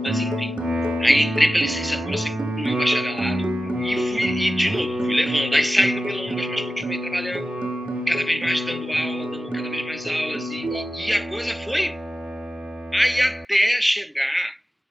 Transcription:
<<
  \new Staff \with { instrumentName = "Kalimba" } { \time 5/4 \key e \major \tempo 4 = 115 b8 a'8 b8 a'8 cis'8 a'8 cis'4 a'8 cis'8 | b8 a'8 b8 fis'8 b8 fis'8 b4 fis'8 b8 | b8 gis'8 b8 gis'8 b8 gis'8 b4 gis'8 b8 | b8 gis'8 b8 gis'8 b8 gis'8 b4 gis'8 b8 |
<e' gis' b' e''>1~ <e' gis' b' e''>4 | }
  \new Staff \with { instrumentName = "Cello" } { \clef bass \time 5/4 \key e \major a,8 r8 e,4 a,4 e,4 a,4 | b,8 r8 fis,4 b,4 fis,4 b,4 | b,8 r8 b,4 b,4 b,4 b,4 | b,8 r8 b,4 b,4 b,4 b,4 |
e,1~ e,4 | }
>>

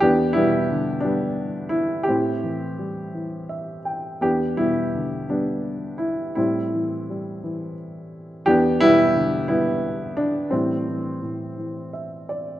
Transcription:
<<
  \new Staff \with { instrumentName = "Upright piano" } { \time 6/8 \key a \minor \tempo 4. = 57 << { r2. | r2 e''8 g''8 | r2. | r2. |
r2. | r2 e''8 d''8 | } \\ { g'8 e'4 d'4 e'8 | g'2~ g'8 r8 | g'8 e'4 d'4 e'8 | e'2 r4 |
g'8 e'4 e'4 d'8 | c'2~ c'8 r8 | } >> }
  \new Staff \with { instrumentName = "Upright piano" } { \clef bass \time 6/8 \key a \minor << { <b d'>8 <g b>4 <g b>4. | <c' e'>2~ <c' e'>8 r8 | <b d'>8 <g b>4 b4. | <g c'>2 r4 |
<b d'>8 <g b>4 b4. | <e g>2~ <e g>8 r8 | } \\ { e,8 b,8 d2 | a,8 e8 g8 e4. | e,8 b,8 d8 g4. | a,8 e8 g8 e4. |
e,8 b,8 d8 g4. | a,8 e8 a,8 e4. | } >> }
>>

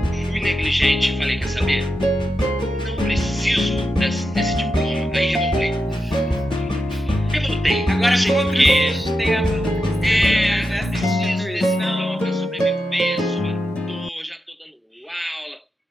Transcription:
<<
  \new Staff \with { instrumentName = "Nylon-string guitar" } { \time 4/4 \key bes \minor \tempo 4 = 153 aes'4. r2 aes'8~ | aes'4 des''4 c''8 bes'4 aes'8~ | aes'4. r4. f''4 | ees''4 des''8 f''8 ees''4. des''8~ |
des''4 r2 r8 aes'8~ | aes'8 r8 des''4 c''8 bes'4 a'8 | bes'8 aes'2 r4. | f''8 ees''4 des''8 c''4 bes'4 |
des''4 c''8 aes'2 r8 | }
  \new Staff \with { instrumentName = "Nylon-string guitar" } { \time 4/4 \key bes \minor << { <c' ees' aes'>4 <c' ees' aes'>8 r8 <c' ees' aes'>4. r8 | <bes f' aes'>4 <bes f' aes'>8 r8 <bes f' aes'>4 r8 <aes des' f'>8~ | <aes des' f'>4 <aes des' f'>4 <aes des' f'>4 <aes c' d'>4 | <bes des' g'>4. r8 <bes des' g'>4 r8 <bes ees' f'>8~ |
<bes ees' f'>8 <bes ees' f'>8 <bes ees' f'>4 <bes ees' f'>8 r8 <bes ees' f'>4 | <bes f' aes'>4 <bes f' aes'>4 <bes f' aes'>4 <bes cis' g'>8 <f c' ees'>8~ | <f c' ees'>8 <f c' ees'>8 <f c' ees'>4 <aes des' ees'>2 | <ges bes des'>4 r8 <ges bes des'>4. <ges bes des'>8 r8 |
<f ees'>4. <f c' ees'>4. <f c' ees'>4 | } \\ { f2 c2 | ges2 des2 | bes,2 f4 r4 | ees2 bes,2 |
des2 aes,2 | ges2 des4 r4 | aes,2 bes,2 | aes,2 ees2 |
des2 aes,2 | } >> }
  \new Staff \with { instrumentName = "Fingered electric bass" } { \clef bass \time 4/4 \key bes \minor f,,4 f,,4 c,4. f,,8 | ges,,4 ges,,4 des,4. ges,,8 | bes,,4 bes,,4 f,4 bes,,8 d,8 | ees,4 ees,4 bes,,4. ees,8 |
des,4 des,4 aes,,4. f,8 | ges,4 ges,4 f,4 e,8 e,8 | aes,,4 aes,,4 bes,,4. bes,,8 | r1 |
r1 | }
  \new DrumStaff \with { instrumentName = "Drums" } \drummode { \time 4/4 <bd sn>8 sn8 <ss sn>8 <bd sn>8 <bd ss sn>8 sn8 sn8 <bd sn>8 | <bd ss sn>8 sn8 sn8 <bd sn>8 <bd ss sn>8 sn8 sn8 <bd ss sn>8 | <bd sn>8 sn8 <ss sn>8 <bd sn>8 <bd ss sn>8 sn8 sn8 <bd sn>8 | <bd ss sn>8 sn8 sn8 <bd sn>8 <bd ss sn>8 sn8 sn8 <bd ss sn>8 |
<bd sn>8 sn8 <ss sn>8 <bd sn>8 <bd ss sn>8 sn8 sn8 <bd sn>8 | <bd ss sn>8 sn8 sn8 <bd sn>8 <bd ss sn>8 sn8 sn8 <bd ss sn>8 | <bd sn>8 sn8 <ss sn>8 <bd sn>8 <bd ss sn>8 sn8 \tuplet 3/2 { sn16 r16 r16 tommh16 r16 sn16 } | r4 r4 r4 r4 |
r4 r4 r4 r4 | }
>>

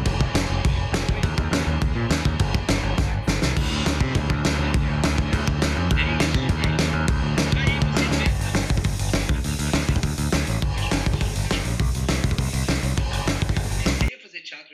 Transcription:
<<
  \new Staff \with { instrumentName = "Picked electric bass" } { \clef bass \time 4/4 \key ees \lydian \tempo 4 = 204 f,,4 f,,8 f,,8 f,,4 f,,8 f,,8 | ees,8 ees,8 ees,8 ees,8 ees,8 bes,8 ees,8 ees,8 | g,,4 g,,8 g,,8 g,,4 g,,8 c,8 | d,8 d,8 d,8 c8 d,8 d,8 d,8 d,8 |
d,8 d,8 d,8 d,8 d,8 d,8 d,8 f,8 | ees,8 ees,8 ees,8 c8 ees,8 ees,8 ees,8 ees,8 | d,8 d,8 d,8 d,8 d,8 d,8 d,8 d,8 | \key d \phrygian g,,8 g,,8 g,,8 g,,8 g,,8 g,,8 g,,8 d,8 |
d,8 d,8 d,8 d,8 d,8 d,8 d,8 a,,8 | g,,8 g,,8 g,,8 g,,8 g,,8 g,,8 g,,8 bes,,8 | c,8 c,8 c,8 c,8 c,8 c,8 c,8 c,8 | g,,8 g,,8 g,,8 g,,8 g,,8 g,,8 c,8 d,8 | }
  \new DrumStaff \with { instrumentName = "Drums" } \drummode { \time 4/4 <cymc bd>8 bd8 <cymc sn>4 <cymc bd>4 <cymc sn>8 bd8 | <cymc bd>8 bd8 <cymc sn>4 <cymc bd>4 <cymc sn>8 bd8 | <cymc bd>8 bd8 <cymc sn>4 <bd sn>4 sn8 sn8 | <cymc bd>4 <cymc sn>8 bd8 <cymc bd>8 bd8 <cymc sn>4 |
<cymc bd>4 <cymc sn>8 bd8 <cymc bd>8 bd8 <cymc sn>4 | <cymc bd>4 <cymc sn>8 bd8 <cymc bd>8 bd8 <cymc sn>4 | <cymc bd>4 <cymc sn>8 bd8 <cymc bd>8 bd8 <cymc sn>8 sn8 | <hho bd>8 hho8 <hho sn>8 <hho bd>16 bd16 <hho bd>8 hho8 <hho sn>8 <hho bd>8 |
hho8 hho8 <hho sn>8 <hho bd>16 bd16 <hho bd>8 hho8 <hho sn>8 hho8 | <cymc bd>8 hho8 <hho sn>8 <hho bd>16 bd16 <hho bd>8 hho8 <hho sn>8 hho8 | <hho bd>8 hho8 <hho sn>8 <hho bd>16 bd16 <hho bd>8 hho8 <hho sn>8 hho8 | <cymc bd>8 hho8 <hho sn>8 <hho bd>16 bd16 <hho bd>8 hho8 <hho sn>8 <hho bd>8 | }
>>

